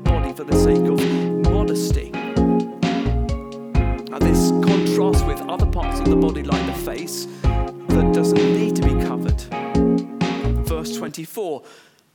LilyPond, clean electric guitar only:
\new Staff \with { instrumentName = "Clean electric guitar" } { \time 4/4 \key aes \major \tempo 4 = 65 << { r2 r8 aes''8 f''8 des''8 | r1 | r1 | } \\ { <c' f' aes'>16 r16 <c' f' aes'>8 r8 <c' f' aes'>16 r8 <bes des' aes'>16 r8 <bes des' aes'>16 r8. | <c' f' aes'>16 r16 <c' f' aes'>8 r8 <des' f' g'>8 r16 <des' f' g'>16 r8 <des' f' g'>16 r8. | <c' f' aes'>16 r16 <c' f' aes'>8 r8 <c' f' aes'>16 r8 <bes des' aes'>16 r8 <bes des' aes'>16 r8. | } >> }